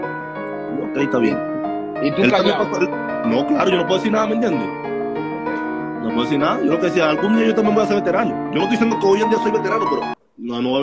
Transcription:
\new Staff \with { instrumentName = "Grand piano" } { \time 4/4 \key ees \minor \tempo 4 = 95 << { ces''8 des''4 ces''8 ees''8 f''8 ees''16 des''16 ees''16 ces''16 | bes'16 d''16 ces''16 ees''16 d''16 f''16 ees''16 ces''16 bes'8 d''8 bes'8 aes'8 | bes'8 ces''4 bes'8 des''8 ees''8 des''16 ces''16 des''8 | f''4. aes''8 bes''8 bes''8. des'''16 ces'''16 aes''16 | } \\ { ees16 ees'16 aes16 f'16 ees16 ees'16 aes16 f'16 ees16 ees'16 aes16 f'16 ees16 ees'16 aes16 f'16 | d16 d'16 bes16 f'16 d16 d'16 bes16 f'16 d16 d'16 bes16 f'16 d16 d'16 bes16 f'16 | ees16 bes16 ees'16 ges'16 ees16 bes16 ees'16 ges'16 ees16 bes16 ees'16 ges'16 ees16 bes16 ees'16 ges'16 | d16 d'16 bes16 f'16 d16 d'16 bes16 f'16 ees16 ees'16 bes16 ges'16 ees16 ees'16 bes16 ges'16 | } >> }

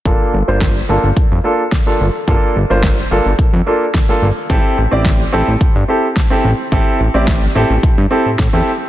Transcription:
<<
  \new Staff \with { instrumentName = "Grand piano" } { \time 4/4 \key g \dorian \tempo 4 = 108 <bes d' f' a'>8 r16 <bes d' f' c''>8 r16 <bes d' f' a'>16 r8. <bes d' f' a'>16 r8 <bes d' f' a'>16 r8 | <bes d' f' a'>8 r16 <bes d' f' c''>8 r16 <bes d' f' a'>16 r8. <bes d' f' a'>16 r8 <bes d' f' a'>16 r8 | <c' e' g' a'>8 r16 <c' e' g' d''>8 r16 <c' e' g' a'>16 r8. <c' e' g' a'>16 r8 <c' e' g' a'>16 r8 | <c' e' g' a'>8 r16 <c' e' g' d''>8 r16 <c' e' g' a'>16 r8. <c' e' g' a'>16 r8 <c' e' g' a'>16 r8 | }
  \new Staff \with { instrumentName = "Analog synth bass" } { \clef bass \time 4/4 \key g \dorian g,,16 r16 g,,16 g,,8 r16 g,,16 g,,16 f,16 f,16 r4 g,,16 r16 | g,,16 r16 g,,16 g,,8 r16 g,,16 g,,16 r16 f,16 r4 g,,16 r16 | a,,16 r16 a,,16 a,,8 r16 a,,16 a,,16 g,16 g,16 r4 a,,16 r16 | a,,16 r16 a,,16 a,,8 r16 a,,16 a,,16 r16 g,16 r16 a,16 a,16 e,16 r8 | }
  \new DrumStaff \with { instrumentName = "Drums" } \drummode { \time 4/4 bd4 <bd sn>4 bd4 <bd sn>4 | bd4 <bd sn>4 bd4 <bd sn>4 | bd4 <bd sn>4 bd4 <bd sn>4 | bd4 <bd sn>4 bd4 <bd sn>4 | }
>>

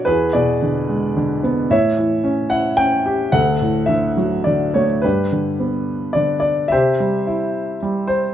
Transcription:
<<
  \new Staff \with { instrumentName = "Grand piano" } { \time 3/4 \key d \major \tempo 4 = 109 << { b'8 d''2 r8 | e''4. fis''8 g''4 | fis''4 e''4 d''8 cis''8 | \key g \major b'2 d''8 d''8 |
e''2 r8 c''8 | } \\ { gis'8 gis'2 r8 | cis''4. r4. | a'4. r4. | <d' g'>2 r4 |
<g' c''>2 r4 | } >> }
  \new Staff \with { instrumentName = "Grand piano" } { \clef bass \time 3/4 \key d \major e,8 b,8 d8 gis8 d8 b8 | a,8 e8 cis'8 e'8 cis'8 g'8 | d,8 a,8 d8 fis8 d8 a8 | \key g \major g,8 d8 b4 d4 |
c8 g8 e'4 g4 | }
>>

